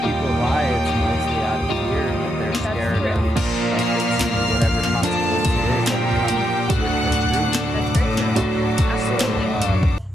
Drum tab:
CC |----------------|x---------------|----------------|
HH |----------------|o-ooo-o-o-o-o-o-|o-ooo-o-o-o-o-o-|
SD |------------o---|----o--o----o---|----o--o----o---|
T2 |--------------o-|----------------|----------------|
FT |---------------o|----------------|----------------|
BD |----------------|o-----o---o-----|o-----o---o----o|